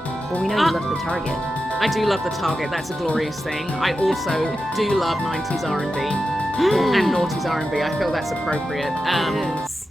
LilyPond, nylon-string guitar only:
\new Staff \with { instrumentName = "Nylon-string guitar" } { \time 4/4 \key g \mixolydian \tempo 4 = 99 << { <b e' g'>8 <b e' g'>8 r16 <b e' g'>16 <b e' g'>16 r16 <b e' g'>4 <b e' g'>8. <a c' fis'>16~ | <a c' fis'>8 <a c' fis'>8. <a c' fis'>16 <a c' fis'>8 <a c' fis'>4 <a c' fis'>8 r16 <g b d'>16~ | <g b d'>8 <g b d'>8. <g b d'>16 <g b d'>8 <g b d'>8. r16 <g b d'>8. <g bes ees'>16~ | \key c \minor <g bes ees'>8 r16 <g bes ees'>8. <g bes ees'>8 <c' ees' a'>8 r16 <c' ees' a'>8. <c' ees' a'>16 r16 | } \\ { c4 g,4 c4 g,4 | d4 a,4 d4 a,4 | g,4 d4 g,4 d4 | c4 g,4 f4 c4 | } >> }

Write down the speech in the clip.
Well, we know you Uh, love the Target. I do love the Target. That's a glorious thing. I also do love '90s R&B and noughties R&B. I feel that's appropriate. Um, is.